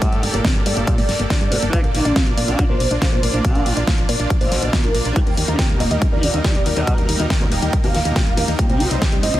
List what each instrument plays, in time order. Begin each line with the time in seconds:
0.02 synth pluck G3, supersaw synth A#3 G4 A4 D5 G5, kick, closed hi-hat
0.12 fm bass G1, synth pluck A3, closed hi-hat
0.23 fm bass G1, supersaw synth A#3 G4 A4 D5, open hi-hat
0.34 fm bass G1, synth pluck A#3, closed hi-hat
0.45 supersaw synth A#3 G4 A4 D5, synth pluck D4, kick, snare, closed hi-hat
0.55 fm bass G1, synth pluck G3, closed hi-hat
0.66 fm bass G2, synth pluck A3, supersaw synth A#3 G4 A4 D5, open hi-hat
0.77 fm bass G1, supersaw synth A#3 G4 A4 D5, synth pluck A#3, closed hi-hat
0.87 synth pluck G3, supersaw synth A#3 G4 A4 D5, kick, closed hi-hat
0.98 fm bass G1, synth pluck A3, supersaw synth D5, open hi-hat
1.09 fm bass G1, snare, open hi-hat
1.19 fm bass G1, supersaw synth A#3 G4 A4 D5, synth pluck A#3, closed hi-hat
1.30 supersaw synth A#3 G4 A4 D5, synth pluck D4, kick, snare, closed hi-hat
1.41 fm bass G2, synth pluck G3, closed hi-hat
1.52 fm bass G1, synth pluck A3, supersaw synth A#3 G4 A4 D5, open hi-hat
1.62 fm bass G1, synth pluck A#3, closed hi-hat
1.73 synth pluck F3, supersaw synth A#3 D4 F4 D5 F5, kick, closed hi-hat
1.84 fm bass A#1, synth pluck A#3, closed hi-hat
1.95 fm bass A#1, supersaw synth A#3 D4 F4 D5, open hi-hat
2.05 fm bass A#1, synth pluck D4, closed hi-hat
2.16 supersaw synth A#3 D4 F4 D5, synth pluck F4, kick, snare, closed hi-hat
2.27 fm bass A#1, synth pluck F3, closed hi-hat
2.37 fm bass A#2, synth pluck A#3, supersaw synth A#3 D4 F4 D5, open hi-hat
2.48 fm bass A#1, supersaw synth A#3 D4 F4 D5, synth pluck D4, closed hi-hat
2.59 synth pluck F3, supersaw synth A#3 D4 F4 D5, kick, closed hi-hat
2.69 fm bass A#1, synth pluck A#3, supersaw synth C5
2.80 fm bass A#1, open hi-hat
2.91 fm bass A#1, supersaw synth A#3 D4 F4 D5, synth pluck D4, closed hi-hat
3.02 supersaw synth A#3 D4 F4 C5 D5, synth pluck F4, kick, snare, closed hi-hat
3.12 fm bass A#2, synth pluck F3, closed hi-hat
3.23 fm bass A#1, supersaw synth A#3 D4 F4 D5, synth pluck A#3, open hi-hat
3.34 fm bass A#1, synth pluck D4, closed hi-hat
3.44 synth pluck F3, supersaw synth A#3 D4 F4 D5 F5, kick, closed hi-hat
3.55 fm bass A#1, synth pluck A#3, closed hi-hat
3.66 fm bass A#1, supersaw synth A#3 D4 F4 D5, open hi-hat
3.77 fm bass A#1, synth pluck D4, closed hi-hat
3.87 supersaw synth A#3 D4 F4 D5, synth pluck F4, kick, snare, closed hi-hat
3.98 fm bass A#1, synth pluck F3, closed hi-hat
4.09 fm bass A#2, supersaw synth A#3 D4 F4 D5, synth pluck A#3, open hi-hat
4.19 fm bass A#1, supersaw synth A#3 D4 F4 D5, synth pluck D4, closed hi-hat
4.30 synth pluck F3, supersaw synth A#3 D4 F4 D5, kick, closed hi-hat
4.41 fm bass A#1, synth pluck A#3, supersaw synth C5, open hi-hat
4.52 fm bass A#1, snare, open hi-hat
4.62 fm bass A#1, supersaw synth A#3 D4 F4 D5, synth pluck D4, closed hi-hat
4.73 supersaw synth A#3 D4 F4 A#4 D5, synth pluck F4, kick, snare, closed hi-hat
4.84 fm bass A#1, synth pluck F3, closed hi-hat
4.94 fm bass A#1, synth pluck A#3, supersaw synth A#3 D4 F4 D5, open hi-hat
5.05 fm bass A#1, synth pluck D4, closed hi-hat
5.16 synth pluck G3, supersaw synth G3 A#3 D#4 A#4 G5, kick, closed hi-hat
5.27 fm bass D#2, synth pluck A#3, closed hi-hat
5.37 fm bass D#2, supersaw synth G3 A#3 D#4 A#4, open hi-hat
5.48 fm bass D#2, synth pluck D#4, closed hi-hat
5.59 supersaw synth G3 A#3 D#4 A#4, synth pluck G4, kick, snare, closed hi-hat
5.70 fm bass D#2, synth pluck G3, closed hi-hat
5.80 fm bass D#1, supersaw synth G3 A#3 D#4 A#4 D#5, synth pluck A#3, open hi-hat
5.91 fm bass D#2, supersaw synth G3 A#3 D#4 A#4, synth pluck D#4, closed hi-hat
6.02 synth pluck G3, supersaw synth G3 A#3 D#4 A#4, kick, closed hi-hat
6.12 fm bass D#2, synth pluck A#3, supersaw synth D5
6.23 fm bass D#2, open hi-hat
6.34 fm bass D#2, supersaw synth G3 A#3 D#4 A#4, synth pluck D#4, closed hi-hat
6.44 supersaw synth G3 A#3 D#4 A#4 D5, synth pluck G4, kick, snare, closed hi-hat
6.55 fm bass D#1, synth pluck G3, closed hi-hat
6.66 fm bass D#2, supersaw synth G3 A#3 D#4 A#4, synth pluck A#3, open hi-hat
6.77 fm bass D#2, synth pluck D#4, closed hi-hat
6.87 supersaw synth G3 A#3 D#4 A#4 A#5, synth pluck G3, kick, closed hi-hat
6.98 fm bass D#2, synth pluck A#3, closed hi-hat
7.09 fm bass D#2, supersaw synth G3 A#3 D#4 A#4, open hi-hat
7.20 fm bass D#2, synth pluck D#4, closed hi-hat
7.30 supersaw synth G3 A#3 D#4 A#4, synth pluck G4, kick, snare, closed hi-hat
7.41 fm bass D#2, synth pluck G3, closed hi-hat
7.52 fm bass D#1, supersaw synth G3 A#3 D#4 A#4 G5, synth pluck A#3, open hi-hat
7.62 fm bass D#2, supersaw synth G3 A#3 D#4 A#4, synth pluck D#4, closed hi-hat
7.73 supersaw synth G3 A#3 D#4 A#4, synth pluck G3, kick, closed hi-hat
7.84 fm bass D#2, synth pluck A#3, supersaw synth F5, open hi-hat
7.95 fm bass D#2, snare, open hi-hat
8.05 fm bass D#2, supersaw synth G3 A#3 D#4 A#4, synth pluck D#4, closed hi-hat
8.16 supersaw synth G3 A#3 D#4 A#4 F5, synth pluck G4, kick, snare, closed hi-hat
8.27 fm bass D#1, synth pluck G3, closed hi-hat
8.37 fm bass D#2, supersaw synth G3 A#3 D#4 A#4, synth pluck A#3, open hi-hat
8.48 fm bass D#2, synth pluck D#4, closed hi-hat
8.59 supersaw synth G3 C4 D#4 C5 G5, synth pluck G3, kick, closed hi-hat
8.70 fm bass C2, synth pluck C4, closed hi-hat
8.80 fm bass C2, supersaw synth G3 C4 D#4 C5, open hi-hat
8.91 fm bass C2, synth pluck D#4, closed hi-hat
9.02 supersaw synth G3 C4 D#4 C5, synth pluck G4, kick, snare, closed hi-hat
9.12 fm bass C2, synth pluck G3, closed hi-hat
9.23 fm bass G1, supersaw synth G3 C4 D#4 C5 D#5, synth pluck C4, open hi-hat
9.34 fm bass C2, supersaw synth G3 C4 D#4 C5, synth pluck D#4, closed hi-hat